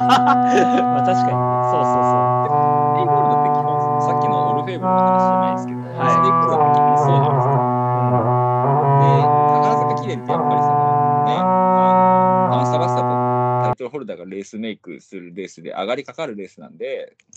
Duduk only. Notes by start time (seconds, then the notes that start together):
Already playing: B3
1.30 B2
2.48 D3
3.05 D3
3.62 D3
4.80 F#3
5.92 E3
6.47 D3
7.03 C#3
7.22 D3
7.29 C#3
7.39 B2
7.48 C#3
7.56 B2
8.11 B2
8.18 A2
8.26 B2
8.67 C#3
8.74 D3
8.82 C#3
9.20 D3
10.29 D3
10.34 E3
10.43 D3
11.37 F#3
12.48 B2